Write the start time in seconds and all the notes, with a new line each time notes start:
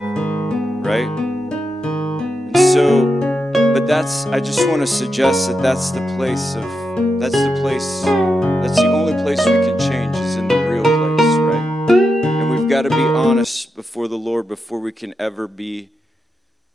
Already playing: G#2 B4
0.16 D#3
0.51 B3
0.84 D#3
1.17 B3
1.51 D#4
1.83 D#3
2.19 B3
2.54 C#3 F#4
2.88 A#3
3.21 C#4
3.55 A#3 C#5
3.90 C#3
4.26 G#3
4.57 F4 B4
4.91 G#3
5.24 F#2 A#4
5.59 C#3
5.93 F#3
6.27 C#3
6.62 F#3
6.97 A#3
7.33 C#3 G#4
7.69 F#3
8.03 F#2 F#4
8.42 C#3
8.76 A#3 D#5
9.11 C#4
9.39 D#5
9.44 A#3 C#5
9.79 C#3
10.13 F#3
10.50 C#3 B4
10.85 D#3 A#4
11.18 A#3 A#4
11.52 D#3
11.88 A#3 G4
12.23 D#3
12.57 A#3
12.90 D#3 A#4
13.23 A#3